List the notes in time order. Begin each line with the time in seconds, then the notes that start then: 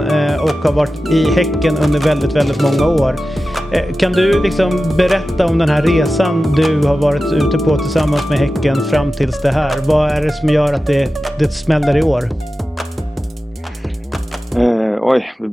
Already playing: A2 G3 A3 D4 E4 E5
0.09 C#6, closed hi-hat
0.29 E2, kick, open hi-hat
0.38 C#6
0.48 D6, clap, closed hi-hat
0.67 A1, kick, closed hi-hat
0.86 closed hi-hat
0.96 closed hi-hat
1.04 G3 A3 D4 D5 E6, open hi-hat
1.08 E4
1.23 A1 G3 A3 D4 D6, kick, closed hi-hat
1.27 E4
1.44 A#1 E5, closed hi-hat
1.54 A1, kick
1.63 C#6, closed hi-hat
1.70 C#2, closed hi-hat
1.76 closed hi-hat
1.83 A1, kick, clap, closed hi-hat
1.87 closed hi-hat
1.92 C#6, closed hi-hat
1.97 closed hi-hat
2.02 D6, clap, closed hi-hat
2.07 closed hi-hat
2.11 A#1, closed hi-hat
2.16 G3 A3, closed hi-hat
2.21 A1 D4 E4, kick, closed hi-hat
2.40 A2, kick, snare, closed hi-hat
2.47 snare
2.53 snare
2.58 G3 A3 D4 D5 E6, snare, closed hi-hat
2.62 E4, closed hi-hat
2.66 snare, closed hi-hat
2.72 F3, snare, closed hi-hat
2.78 D1 D3 A3 D4 F4 A4 D6, kick, closed hi-hat
2.98 D1 D5, kick, closed hi-hat
3.17 C#6, closed hi-hat
3.36 D1, kick, open hi-hat
3.46 C#6
3.56 D6, clap, closed hi-hat
3.65 E1
3.75 D1, kick, closed hi-hat
3.94 closed hi-hat
4.04 closed hi-hat
4.11 A2 F3 A3 D4 C#5 F6, open hi-hat
4.16 F4
4.23 D1
4.30 D1 F3 A3 D4 D6, kick, closed hi-hat
4.35 F4
4.51 D5, closed hi-hat
4.71 C#6, closed hi-hat
4.78 closed hi-hat
4.84 closed hi-hat
4.90 D1, kick, open hi-hat
5.00 C#6
5.09 D6, clap, closed hi-hat
5.26 D1 F3 A3 D4, kick, closed hi-hat
5.31 F4
5.48 D2, kick, closed hi-hat
5.65 F3 A3 D4 F6, closed hi-hat
5.69 F4
5.77 F1, closed hi-hat
5.85 A1 G3 A3 D4 E4 D6, kick, closed hi-hat
5.89 E4
6.06 A2 E5, kick, closed hi-hat
6.25 C#6, closed hi-hat
6.44 E2, kick, open hi-hat
6.54 C#6
6.63 D6, clap, closed hi-hat
6.82 A1, kick, closed hi-hat
7.02 closed hi-hat
7.11 closed hi-hat
7.19 G3 A3 D4 D5 E6, open hi-hat
7.23 E4
7.38 A1 G3 A3 D4 D6, kick, closed hi-hat
7.43 E4
7.59 A#1 E5, closed hi-hat
7.69 A1, kick
7.79 C#6, closed hi-hat
7.85 C#2, closed hi-hat
7.92 closed hi-hat
7.98 A1, kick, clap, closed hi-hat
8.03 closed hi-hat
8.08 C#6, closed hi-hat
8.12 closed hi-hat
8.17 D6, clap, closed hi-hat
8.22 closed hi-hat
8.27 A#1, closed hi-hat
8.32 G3 A3, closed hi-hat
8.36 A1 D4 E4, kick, closed hi-hat
8.56 A2, kick, closed hi-hat
8.73 G3 A3 D4 D5 E6, closed hi-hat
8.77 E4, closed hi-hat
8.85 closed hi-hat
8.89 closed hi-hat
8.94 D1 D5, kick, closed hi-hat
9.13 closed hi-hat
9.23 D1, kick
9.33 C#5, closed hi-hat
9.39 F1, closed hi-hat
9.45 closed hi-hat
9.52 D1, kick, closed hi-hat
9.62 C#5
9.71 D5, clap, closed hi-hat
9.78 E1, closed hi-hat
9.84 closed hi-hat
9.90 D1, kick, closed hi-hat
10.10 D1, kick, closed hi-hat
10.16 closed hi-hat
10.22 closed hi-hat
10.29 F5, closed hi-hat
10.48 D5, closed hi-hat
10.67 closed hi-hat
10.77 A1, kick
10.87 C#5, closed hi-hat
10.93 D2, closed hi-hat
10.99 closed hi-hat
11.06 D1, kick, closed hi-hat
11.15 C#5, closed hi-hat
11.25 D5, clap, closed hi-hat
11.44 D1, kick, closed hi-hat
11.63 closed hi-hat
11.83 F5, closed hi-hat
11.92 D1, kick
12.02 A1, kick, closed hi-hat
12.21 closed hi-hat
12.31 A1, kick
12.40 closed hi-hat
12.47 G1, closed hi-hat
12.53 closed hi-hat
12.59 E2, kick, closed hi-hat
12.79 clap, closed hi-hat
12.85 closed hi-hat
12.92 closed hi-hat
12.98 A1, kick, closed hi-hat
13.17 A1, kick, closed hi-hat
13.24 closed hi-hat
13.30 closed hi-hat
13.37 closed hi-hat
13.56 E2, closed hi-hat
13.65 clap
13.70 A1
13.75 closed hi-hat
13.84 A1, kick
13.94 closed hi-hat
14.04 C#2, closed hi-hat
14.13 A1, kick, clap, closed hi-hat
14.18 closed hi-hat
14.23 closed hi-hat
14.28 closed hi-hat
14.33 clap, closed hi-hat
14.37 closed hi-hat
14.42 A#1, closed hi-hat
14.47 closed hi-hat
14.52 A1, kick, closed hi-hat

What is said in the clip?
eh, och har varit i Häcken under väldigt, väldigt många år. Eh, kan du liksom berätta om den här resan du har varit ute på tillsammans med Häcken fram tills det här? Vad är det som gör att det, det smäller i år? Eh, oj,